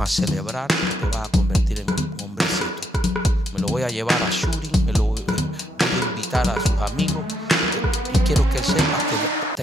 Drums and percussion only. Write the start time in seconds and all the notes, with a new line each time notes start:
0.06 closed hi-hat
0.18 closed hi-hat, high conga
0.27 closed hi-hat, low conga
0.49 closed hi-hat
0.70 snare, closed hi-hat
0.83 high conga
0.91 closed hi-hat
1.03 kick, cross-stick
1.13 closed hi-hat
1.24 closed hi-hat
1.34 kick, open hi-hat, high conga
1.55 kick, closed hi-hat
1.76 closed hi-hat
1.88 cross-stick, closed hi-hat, high conga
1.98 closed hi-hat, low conga
2.19 closed hi-hat
2.40 snare, closed hi-hat
2.52 high conga
2.61 cross-stick, closed hi-hat
2.83 closed hi-hat
2.94 kick, cross-stick, closed hi-hat
3.04 open hi-hat, high conga
3.16 cross-stick
3.25 kick, closed hi-hat
3.46 closed hi-hat
3.58 closed hi-hat, high conga
3.68 closed hi-hat, low conga
3.89 closed hi-hat
4.10 snare, clap, closed hi-hat
4.21 high conga
4.32 closed hi-hat
4.43 kick, cross-stick
4.53 closed hi-hat
4.65 closed hi-hat
4.74 kick, open hi-hat, high conga
4.95 kick, closed hi-hat
5.17 closed hi-hat
5.28 cross-stick, closed hi-hat, high conga
5.38 closed hi-hat, low conga
5.59 closed hi-hat
5.81 snare, clap, closed hi-hat
5.92 high conga
6.02 cross-stick, closed hi-hat
6.23 closed hi-hat
6.35 kick, cross-stick, closed hi-hat
6.44 open hi-hat, high conga
6.56 cross-stick
6.65 kick, closed hi-hat
6.87 closed hi-hat
6.99 closed hi-hat, high conga
7.08 closed hi-hat, low conga
7.30 closed hi-hat
7.51 snare, clap, closed hi-hat
7.63 high conga
7.72 closed hi-hat
7.84 kick, cross-stick
7.94 closed hi-hat
8.05 closed hi-hat
8.14 kick, open hi-hat, high conga
8.36 kick, closed hi-hat
8.58 closed hi-hat
8.68 cross-stick, closed hi-hat, high conga
8.79 snare, closed hi-hat, low conga
9.00 closed hi-hat